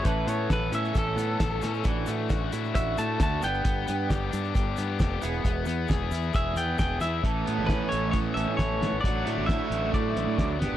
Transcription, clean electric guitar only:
\new Staff \with { instrumentName = "Clean electric guitar" } { \time 4/4 \key a \major \tempo 4 = 134 b'8 cis''8 b'8 e''8 a'2 | r2 e''8 a''8 a''8 g''8~ | g''4. r2 r8 | r2 e''8 g''8 g''8 e''8 |
r4 b'8 cis''8 cis''8 e''8 cis''4 | d''4 e''4 d''4. r8 | }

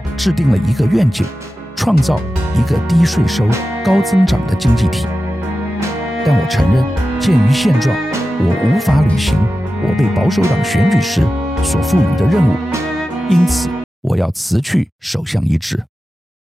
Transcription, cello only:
\new Staff \with { instrumentName = "Cello" } { \time 6/8 \key dis \phrygian \tempo 4. = 52 gis4. r4 fis8~ | fis4 gis8 ais4 fis8~ | fis4 gis8 ais4 cis'8 | b4 dis'8 b8 ais8 gis8 |
fis8 gis4 ais4 cis'8~ | cis'4 b8 dis'8 b4 | }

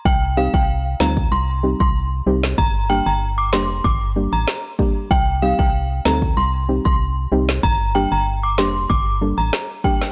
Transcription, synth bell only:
\new Staff \with { instrumentName = "Synth bell" } { \time 4/4 \key c \dorian \tempo 4 = 95 g''16 r16 f''16 g''16 r8 bes''16 r16 c'''16 r8 c'''16 r4 | bes''16 r16 g''16 bes''16 r16 d'''16 c'''16 r16 d'''16 r8 bes''16 r4 | g''16 r16 f''16 g''16 r8 bes''16 r16 c'''16 r8 c'''16 r4 | bes''16 r16 g''16 bes''16 r16 d'''16 c'''16 r16 d'''16 r8 bes''16 r8 g''16 r16 | }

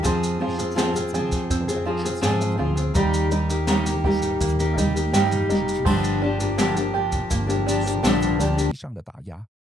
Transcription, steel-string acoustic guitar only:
\new Staff \with { instrumentName = "Steel-string acoustic guitar" } { \time 4/4 \key g \phrygian \tempo 4 = 83 <f c' f' aes'>8 <f c' f' aes'>16 <c' f' aes'>16 <f c' f' aes'>16 <c' f' aes'>16 <f c' f' aes'>8. <c' f' aes'>16 <f c' f' aes'>16 <c' f' aes'>16 <f c' f' aes'>8 <f c' f' aes'>16 <c' f' aes'>16 | <ees g bes ees' g'>8 <g bes ees' g'>16 <bes ees' g'>16 <ees g bes ees' g'>16 <bes ees' g'>16 <g bes ees' g'>8. <bes ees' g'>16 <g bes ees' g'>16 <bes ees' g'>16 <ees g bes ees' g'>8 <g bes ees' g'>8 | <g, d f bes d' g'>8 <f bes d' g'>16 <f bes d' g'>16 <g, d f bes d' g'>16 <f bes d' g'>16 <f bes d' g'>8. <f bes d' g'>16 <f bes d' g'>16 <f bes d' g'>16 <g, d f bes d' g'>8 <f bes d' g'>16 <f bes d' g'>16 | }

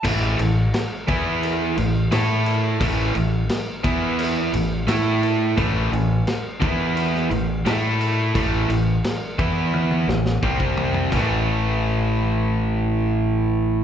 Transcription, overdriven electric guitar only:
\new Staff \with { instrumentName = "Overdriven electric guitar" } { \clef bass \time 4/4 \key e \dorian \tempo 4 = 87 <a, e a>8 <a, e>8 r8 <e b e'>4 <a, e>8 <a e' a'>4 | <a, e a>8 <a, e>8 r8 <e b e'>4 <a, e>8 <a e' a'>4 | <a, e a>8 <a, e>8 r8 <e b e'>4 <a, e>8 <a e' a'>4 | <a, e a>8 <a, e>8 r8 <e b e'>4 <a, e>8 <c g c'>4 |
<a, e a>1 | }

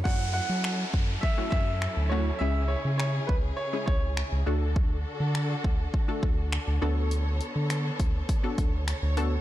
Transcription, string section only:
\new Staff \with { instrumentName = "String section" } { \time 4/4 \key fis \minor \tempo 4 = 102 << { <fis a'>1 | <cis gis'>2.~ <cis gis'>8 <d a'>8~ | <d a'>2.~ <d a'>8 <d a'>8~ | <d a'>1 | } \\ { <cis' e'>1~ | <cis' e'>2.~ <cis' e'>8 <d' fis'>8~ | <d' fis'>2.~ <d' fis'>8 <b cis''>8~ | <b cis''>1 | } >> }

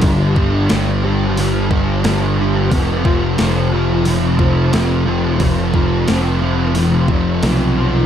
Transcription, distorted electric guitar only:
\new Staff \with { instrumentName = "Distorted electric guitar" } { \clef bass \time 4/4 \key f \lydian \tempo 4 = 89 <g, d g>8 <d g>8 <g, d g>8 <d g>8 <g, d g>8 <d g>8 <g, d g>8 <d g>8 | <f, c f>8 <c f>8 <f, c f>8 <c f>8 <f, c f>8 <c f>8 <f, c f>8 <c f>8 | <f, c f>8 <c f>8 <f, c f>8 <c f>8 <f, c f>8 <c f>8 <f, c f>8 <c f>8 | }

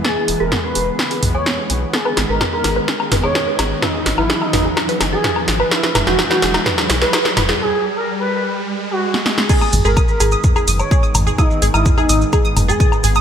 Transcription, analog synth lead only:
\new Staff \with { instrumentName = "Analog synth lead" } { \time 4/4 \key gis \minor \tempo 4 = 127 gis'8 r16 ais'16 r16 b'8 r4 cis''8 r8. | gis'8 r16 ais'16 r16 ais'8 r4 cis''8 r8. | dis'8 r16 e'16 r16 dis'8 r4 gis'8 r8. | e'8 r16 fis'16 r16 fis'8 r4 b'8 r8. |
gis'8 r16 ais'16 r16 b'8 r4 fis'8 r8. | gis'8 r16 ais'16 r16 ais'8 r4 cis''8 r8. | dis'8 r16 e'16 r16 dis'8 r4 gis'8 r8. | }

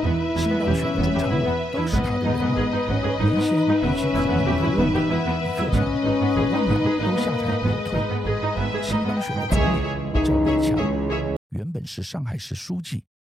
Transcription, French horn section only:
\new Staff \with { instrumentName = "French horn section" } { \time 3/4 \key gis \minor \tempo 4 = 95 e'4 cis'4 b8 r8 | b4. cis'8 dis'4 | cis'4. dis'8 b4 | cis'4. dis'8 ais4 |
gis2~ gis8 r8 | \key cis \dorian gis4 dis'4 cis'4 | }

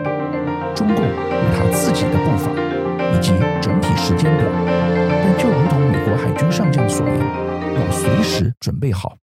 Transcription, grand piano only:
\new Staff \with { instrumentName = "Grand piano" } { \time 3/4 \key g \minor \tempo 4 = 107 g'16 c'16 d'16 bes'16 c'16 g'16 f'16 c'16 g'16 c'16 f'16 c''16 | g'16 c'16 d'16 bes'16 c'16 g'16 f'16 c'16 g'16 c'16 f'16 c''16 | a'16 c'16 d'16 bes'16 c'16 a'16 f'16 c'16 a'16 c'16 f'16 c''16 | a'16 c'16 d'16 bes'16 c'16 a'16 f'16 c'16 a'16 c'16 f'16 c''16 |
g'16 c'16 d'16 bes'16 c'16 g'16 ees'16 c'16 g'16 c'16 ees'16 c''16 | }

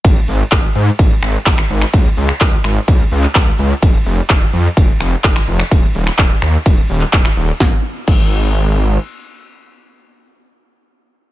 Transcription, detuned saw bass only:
\new Staff \with { instrumentName = "Detuned saw bass" } { \clef bass \time 4/4 \key des \lydian \tempo 4 = 127 aes,,8 aes,,8 aes,,8 aes,8 aes,,8 aes,,8 aes,,8 aes,,8 | des,8 des,8 des,8 aes,,8 des,8 des,8 des,8 des,8 | f,,8 f,,8 f,,8 f,8 f,,8 f,,8 f,,8 f,,8 | ees,,8 ees,,8 ees,,8 ees,8 ees,,8 ees,,8 ees,,8 ees,,8 |
aes,,8 r8 aes,,2 r4 | r1 | }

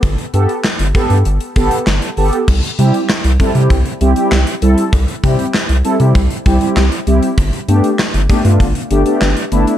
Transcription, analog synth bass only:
\new Staff \with { instrumentName = "Analog synth bass" } { \clef bass \time 4/4 \key c \major \tempo 4 = 98 g,,16 r16 g,16 r8 g,,16 r16 g,16 g,,16 r16 g,,16 r16 g,,16 r16 g,,16 r16 | c,16 r16 c16 r8 c,16 r16 c16 c,16 r16 c,16 r16 c,16 r16 c,16 r16 | c,16 r16 c16 r8 c,16 r16 c16 c,16 r16 c,16 r16 c,16 r16 c,16 r16 | g,,16 r16 g,16 r8 g,,16 r16 g,16 g,,16 r16 g,,16 r16 g,,16 r16 g,,16 r16 | }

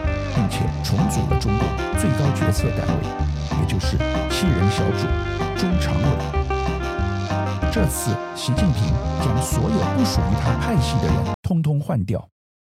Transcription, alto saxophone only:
\new Staff \with { instrumentName = "Alto saxophone" } { \time 4/4 \key c \minor \tempo 4 = 190 d'4. r2 r8 | g'8 g'4 f'8 ees'4 c'8 ees'8 | d'4. r2 r8 | c'8 ees'4 f'4 g'4 f'8~ |
f'8 f'8 g'8 f'8 d'4. r8 | g'8 g'4 f'4. ees'8 c'8 | ees'8 ees'8 r2 ees'8 r8 | r1 |
r1 | }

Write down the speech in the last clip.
并且重组了中共最高决策单位，也就是七人小组中常委。这次，习近平将所有不属于他派系的人通通换掉。